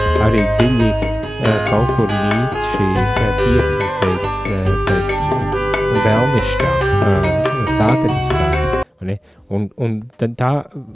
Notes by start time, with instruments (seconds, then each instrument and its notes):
Already playing: cuban tres G#3, trumpet C5
0.06 upright bass D#2
0.16 high bongo
0.27 upright bass G#1
0.37 cuban tres D#4, high bongo, claves
0.59 cuban tres G#4, high bongo
0.79 upright bass G#1, cuban tres D#4, high bongo
1.02 high bongo, low bongo, claves
1.23 upright bass G#1, cuban tres G#4
1.44 upright bass G#1, cuban tres G#3, trumpet F4, high bongo
1.66 cuban tres F4, trumpet G4, high bongo, claves
1.76 upright bass C2
1.89 high bongo
1.98 upright bass G#1
2.09 cuban tres G#3, trumpet G4, high bongo
2.31 high bongo, claves
2.52 upright bass G#1, cuban tres F4, trumpet G#4, high bongo
2.74 high bongo, low bongo
2.95 upright bass G#1, cuban tres B3, trumpet B4
3.16 upright bass G1, high bongo, claves
3.38 cuban tres G3, high bongo
3.48 upright bass D2
3.59 high bongo
3.69 upright bass G1
3.80 cuban tres D4, high bongo, claves
3.88 trumpet C5
3.97 trumpet B4
4.02 cuban tres G4, high bongo
4.07 trumpet G#4
4.16 trumpet B4
4.22 upright bass G1, cuban tres D4, high bongo
4.45 high bongo, low bongo, claves
4.66 upright bass G1, cuban tres G4
4.87 upright bass G1, cuban tres G3, trumpet G4, high bongo
5.09 cuban tres D4, trumpet G4, high bongo, claves
5.20 upright bass D2
5.32 high bongo
5.41 upright bass G1
5.52 cuban tres G4, trumpet B4, high bongo
5.74 high bongo, claves
5.95 upright bass G1, cuban tres D4, high bongo
6.16 high bongo, low bongo
6.38 upright bass G1, cuban tres C4
6.59 upright bass C2, trumpet C5, high bongo, claves
6.81 cuban tres G3, trumpet G4, high bongo
6.92 upright bass G2
7.02 high bongo
7.13 upright bass C2
7.23 cuban tres D#4, high bongo, claves
7.44 cuban tres G4, high bongo
7.67 upright bass C2, cuban tres D#4, high bongo
7.88 high bongo, low bongo, claves
8.08 upright bass C2, cuban tres F#4
8.30 upright bass D2, trumpet E4, cuban tres F#4, high bongo
8.52 cuban tres C4, trumpet F#4, high bongo, claves
8.63 upright bass A1
8.73 high bongo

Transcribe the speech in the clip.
arī dziļi uh, kaut kur mīt šī tieksme pēc, pēc vēlnišķā, sāteniskā, un, un tā,